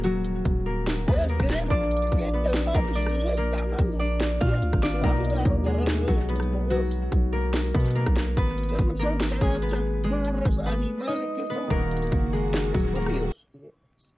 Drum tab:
HH |x-----------x-----------x-----------------------x-----------x--x--x--x--x-----x-----------------|x-----------x--x--x--x--x-----------------------x-----------x-----------x---x---x---------------|x-----------x-----------x-----------o-----------x-----------x-----------x-----------------------|x-----------x--x--x--x--x-----------------------x-----------x-----------x---x---x---------------|
SD |------------------------------------------------o-----------------------------r-----o-----------|------------------------------------------------o-----------------------------r-----------------|------------------------------------------------o-----------------------------r-----o-----------|------------------------------------------------o-----------------------------r-----------------|
BD |------------------------o-----------------------------------o-----------------o-----------------|o-----------------------o-----------------------------------o-----------------------------------|------------------------o-----------------------------------o-----------------o-----------------|o-----------------------o-----------------------------------o-----------------------------------|

HH |x-----------x-----------x-----------------------x-----------x--x--x--x--x-----x-----------------|x-----------x--x--x--x--x-----------------------x-----------x-----------x---x---x---------------|x-----------x-----------x-----------o-----------------------------------------------------------|x-----------x--x--x--x--x-----------------------x-----------x-----------x---x---x---------------|
SD |------------------------------------------------o-----------------------------r-----o-----------|------------------------------------------------o-----------------------------r-----------------|------------------------------------------------------------------------------------------------|------------------------------------------------o-----------------------------r-----------------|
BD |------------------------o-----------------------------------o-----------------o-----------------|o-----------------------o-----------------------------------o-----------------------------------|------------------------o-----------------------------------------------------------------------|o-----------------------o-----------------------------------o-----------------------------------|